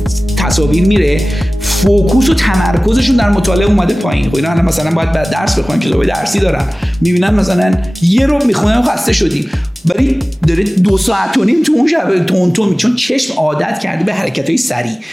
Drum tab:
CC |----------------|----------------|----------------|----------------|
HH |xxoxxxoxxxoxxxox|xxoxxxoxxxoxxxox|xxoxxxoxxxoxxxox|xxoxxxoxxxoxxxox|
BD |o---o---o---o---|o---o---o-o-o---|o---o---o---o---|o---o---o-o-o---|

CC |----------------|----------------|x---------------|----------------|
HH |xxoxxxoxxxoxxxox|xxoxxxoxxxoxxxox|----------------|----------------|
BD |o---o---o---o---|o---o---o-o-o---|o---------------|----------------|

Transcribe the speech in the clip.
تصاویر میره. فوکوس و تمرکزشون در مطالعه اومده پایین. خب اینا الان مثلا باید درس بخونن کتاب درسی دارن. می‌بینن مثلا یه رو می‌خونن و خسته شدیم ولی داره دو ساعت و نیم تو اون شب تون چون چشم عادت کرده به حرکت های سریع.